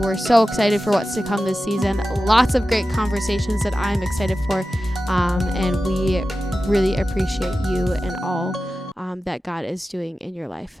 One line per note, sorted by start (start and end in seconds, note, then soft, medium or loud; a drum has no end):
0.00 1.79 C#3 medium
0.00 1.76 F#3 medium
0.00 5.36 F#3 medium
0.00 3.57 B3 medium
0.00 1.78 C#4 medium
0.00 5.36 F#4 medium
0.00 1.81 B4 medium
0.00 0.22 F#5 medium
0.00 0.21 F#6 loud
0.00 closed hi-hat medium
0.14 closed hi-hat medium
0.25 0.44 E5 medium
0.25 0.44 E6 medium
0.25 snare medium
0.25 clap medium
0.25 closed hi-hat medium
0.37 closed hi-hat medium
0.48 0.90 F#5 medium
0.48 0.90 F#6 medium
0.48 closed hi-hat medium
0.59 closed hi-hat medium
0.70 open hi-hat medium
0.92 1.35 F#5 medium
0.92 1.35 F#6 medium
0.92 snare loud
0.92 clap loud
0.92 closed hi-hat medium
1.04 closed hi-hat medium
1.15 closed hi-hat medium
1.26 closed hi-hat medium
1.37 1.80 C#5 medium
1.37 1.79 C#6 medium
1.37 closed hi-hat medium
1.49 closed hi-hat medium
1.71 closed hi-hat medium
1.77 5.34 B3 medium
1.82 2.14 B1 loud
1.82 5.37 D3 medium
1.82 5.36 F#4 medium
1.82 2.00 B5 medium
1.82 2.01 B6 medium
1.82 kick loud
1.82 closed hi-hat medium
1.87 5.39 D5 medium
1.93 closed hi-hat medium
2.04 2.23 G5 medium
2.04 2.23 G6 medium
2.04 closed hi-hat medium
2.16 2.48 B1 loud
2.16 kick loud
2.16 closed hi-hat medium
2.27 2.69 F#5 medium
2.27 2.69 F#6 medium
2.27 closed hi-hat medium
2.38 closed hi-hat medium
2.49 2.92 D2 loud
2.49 kick loud
2.49 closed hi-hat medium
2.72 2.90 B5 medium
2.72 2.90 B6 medium
2.72 snare loud
2.72 clap loud
2.72 closed hi-hat loud
2.83 closed hi-hat medium
2.94 3.37 B1 loud
2.94 3.12 A#5 medium
2.94 3.13 A#6 medium
2.94 kick loud
2.94 closed hi-hat medium
3.05 closed hi-hat medium
3.16 3.59 B5 medium
3.16 3.59 B6 medium
3.16 closed hi-hat medium
3.28 closed hi-hat medium
3.39 3.60 B1 loud
3.39 kick medium
3.50 closed hi-hat medium
3.61 3.93 B1 loud
3.61 5.39 C#3 medium
3.61 3.79 B5 medium
3.61 3.80 B6 medium
3.61 kick loud
3.61 closed hi-hat medium
3.72 closed hi-hat medium
3.84 4.02 A#5 medium
3.84 4.02 A#6 medium
3.84 closed hi-hat medium
3.95 4.06 B1 loud
3.95 kick loud
3.95 closed hi-hat medium
4.06 4.27 D2 loud
4.06 4.48 B5 medium
4.06 4.49 B6 medium
4.06 closed hi-hat medium
4.17 closed hi-hat medium
4.28 4.50 B1 loud
4.28 kick loud
4.28 closed hi-hat medium
4.51 4.93 B5 medium
4.51 4.93 B6 medium
4.51 snare loud
4.51 clap loud
4.51 closed hi-hat loud
4.62 closed hi-hat medium
4.73 5.16 B1 loud
4.73 kick loud
4.73 closed hi-hat medium
4.84 closed hi-hat medium
4.96 5.38 F#5 medium
4.96 5.38 F#6 medium
4.96 closed hi-hat medium
5.07 closed hi-hat medium
5.18 5.39 B1 loud
5.18 kick medium
5.29 closed hi-hat medium
5.36 8.92 F#3 medium
5.40 5.73 F#1 loud
5.40 8.92 C#3 medium
5.40 8.92 F#3 medium
5.40 8.92 B3 medium
5.40 8.92 C#4 medium
5.40 7.18 F#4 medium
5.40 5.59 F#5 medium
5.40 5.59 F#6 medium
5.40 kick loud
5.40 closed hi-hat medium
5.45 8.92 B4 medium
5.52 closed hi-hat medium
5.63 5.81 D5 medium
5.63 5.81 D6 medium
5.63 closed hi-hat medium
5.74 6.06 F#1 loud
5.74 kick loud
5.74 closed hi-hat medium
5.85 6.28 C#5 medium
5.85 6.27 C#6 medium
5.85 closed hi-hat medium
5.96 closed hi-hat medium
6.07 6.50 F#1 loud
6.07 kick loud
6.07 closed hi-hat medium
6.30 6.49 F#5 medium
6.30 6.48 F#6 medium
6.30 snare loud
6.30 clap loud
6.30 closed hi-hat loud
6.41 closed hi-hat medium
6.52 6.95 F#1 loud
6.52 6.71 E5 medium
6.52 6.71 E6 medium
6.52 kick loud
6.52 closed hi-hat medium
6.63 closed hi-hat medium
6.75 7.17 F#5 medium
6.75 7.17 F#6 medium
6.75 closed hi-hat medium
6.86 closed hi-hat medium
6.97 7.19 F#1 loud
6.97 kick medium
7.08 closed hi-hat medium
7.19 7.52 F#1 loud
7.19 8.92 E4 medium
7.19 7.38 F#5 medium
7.19 7.38 F#6 loud
7.19 kick loud
7.19 closed hi-hat medium
7.31 closed hi-hat medium
7.42 7.61 E5 medium
7.42 7.60 E6 medium
7.42 snare medium
7.42 clap medium
7.42 closed hi-hat medium
7.53 7.64 F#2 loud
7.53 kick loud
7.53 closed hi-hat medium
7.64 7.86 F#1 loud
7.64 8.07 F#5 medium
7.64 8.06 F#6 medium
7.64 closed hi-hat medium
7.75 closed hi-hat medium
7.87 8.08 F#1 loud
7.87 kick loud
7.87 open hi-hat medium
8.09 8.51 F#5 medium
8.09 8.51 F#6 medium
8.54 8.92 C#5 medium
8.54 8.92 C#6 medium